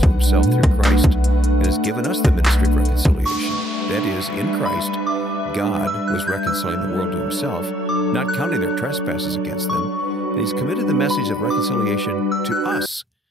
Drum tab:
HH |xxxxxxxx|xxxxxxxx|--------|--------|
CP |----x---|----x---|--------|--------|
SD |---r----|---r----|--------|--------|
BD |o--o-o--|---o---o|--------|--------|

HH |--------|--------|--------|--------|
CP |--------|--------|--------|--------|
SD |--------|--------|--------|--------|
BD |--------|--------|--------|--------|